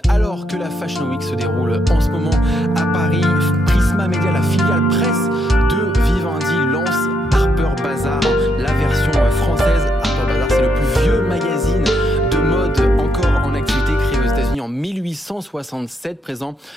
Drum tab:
HH |xxxxxxxx|xxxxxxxx|xxxxxxxx|xxxxxxxx|
SD |--------|--------|--o---o-|--o---o-|
BD |o---oo--|o---oo--|o---oo--|o---oo--|